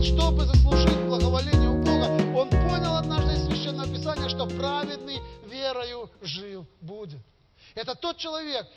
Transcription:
0.00 0.50 C2 medium
0.00 0.42 F3 loud
0.00 0.42 F4 medium
0.00 0.42 G#4 medium
0.00 0.43 C5 loud
0.05 closed hi-hat medium
0.21 closed hi-hat medium
0.21 shaker medium
0.39 closed hi-hat soft
0.54 0.84 C2 loud
0.54 kick loud
0.54 closed hi-hat medium
0.54 shaker medium
0.71 1.32 F3 loud
0.71 1.32 F4 medium
0.71 1.32 G#4 medium
0.71 1.32 C5 loud
0.71 snare soft
0.71 closed hi-hat medium
0.87 snare loud
0.87 snare medium
0.87 closed hi-hat loud
0.87 shaker medium
1.19 1.51 E2 medium
1.19 closed hi-hat medium
1.19 shaker medium
1.39 closed hi-hat medium
1.52 2.00 D#2 loud
1.52 1.83 D#3 medium
1.52 1.83 D#4 medium
1.52 1.83 F#4 medium
1.52 1.84 C#5 loud
1.52 kick loud
1.52 closed hi-hat loud
1.86 2.32 D#3 medium
1.86 2.33 D#4 medium
1.86 2.16 D#4 medium
1.86 2.33 F#4 medium
1.86 2.33 C#5 loud
1.86 closed hi-hat medium
2.04 closed hi-hat soft
2.19 2.49 F#4 medium
2.19 snare loud
2.19 snare medium
2.19 closed hi-hat medium
2.37 closed hi-hat soft
2.51 3.14 A#1 medium
2.51 3.13 D#3 loud
2.51 3.13 D#4 medium
2.51 3.13 F#4 medium
2.51 4.13 F#4 medium
2.51 3.13 C#5 loud
2.51 kick medium
2.51 closed hi-hat medium
2.69 closed hi-hat medium
2.84 closed hi-hat medium
3.03 closed hi-hat soft
3.17 3.48 C#2 loud
3.17 4.09 D#3 medium
3.17 4.09 D#4 medium
3.17 4.09 F#4 medium
3.17 4.10 C#5 loud
3.17 kick medium
3.17 closed hi-hat medium
3.35 closed hi-hat medium
3.51 snare loud
3.51 snare medium
3.51 closed hi-hat loud
3.68 closed hi-hat soft
3.84 4.14 F#2 medium
3.84 closed hi-hat medium
4.03 closed hi-hat medium
4.16 4.64 F2 loud
4.16 5.69 F3 medium
4.16 5.69 F4 medium
4.16 5.70 G#4 medium
4.16 5.70 C5 loud
4.16 closed hi-hat loud
4.49 4.80 F4 medium
4.49 closed hi-hat medium
4.67 closed hi-hat soft
4.83 5.12 G#4 medium
4.83 snare loud
4.83 snare medium
4.83 closed hi-hat medium
5.00 closed hi-hat soft
5.15 5.78 C2 medium
5.15 5.63 A#4 medium
5.15 kick medium
5.15 closed hi-hat medium
5.33 closed hi-hat medium
5.48 closed hi-hat medium
5.67 closed hi-hat soft
5.81 6.12 C2 medium
5.81 kick medium
5.81 closed hi-hat medium
5.98 6.59 F3 medium
5.98 6.59 F4 medium
5.98 6.60 G#4 medium
5.98 6.60 C5 medium
5.98 closed hi-hat medium
6.15 snare loud
6.15 snare medium
6.15 closed hi-hat medium
6.32 kick medium
6.32 closed hi-hat soft
6.48 6.78 F#2 medium
6.48 closed hi-hat medium
6.66 closed hi-hat medium

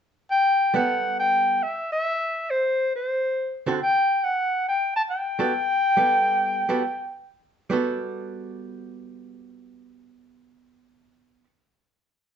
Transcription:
0.31 0.77 G5 medium
0.74 1.61 G3 medium
0.74 1.62 B3 medium
0.74 1.63 A4 medium
0.74 1.19 F#5 medium
1.20 1.64 G5 medium
1.63 1.92 E5 medium
1.92 2.52 E5 loud
2.50 2.93 C5 medium
2.96 3.63 C5 medium
3.66 3.79 D3 medium
3.66 3.79 C4 medium
3.66 3.79 F#4 medium
3.66 3.79 A4 medium
3.83 4.26 G5 medium
4.24 4.67 F#5 medium
4.69 4.95 G5 medium
4.96 5.02 A5 medium
5.11 7.23 G5 loud
5.39 5.52 G3 medium
5.39 5.52 B3 medium
5.39 5.52 F#4 medium
5.39 5.52 A4 medium
5.97 6.64 G3 medium
5.97 6.64 B3 medium
5.97 6.64 A4 medium
6.69 6.82 G3 medium
6.69 6.82 B3 medium
6.69 6.82 F#4 medium
6.69 6.82 A4 medium
7.70 11.43 G3 medium
7.70 11.44 B3 medium
7.70 11.46 F#4 medium
7.70 11.47 A4 medium

